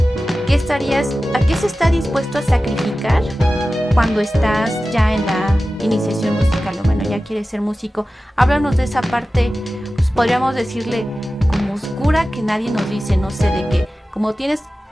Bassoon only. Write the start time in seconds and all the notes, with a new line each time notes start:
0.79 D2
0.90 C#2
1.22 D#2
2.04 D#2
2.48 C#2
3.10 D#2
3.41 B2
4.34 C#3
4.66 B2
5.79 A#2
5.91 A2
6.22 G#2
7.04 G#2
13.41 B2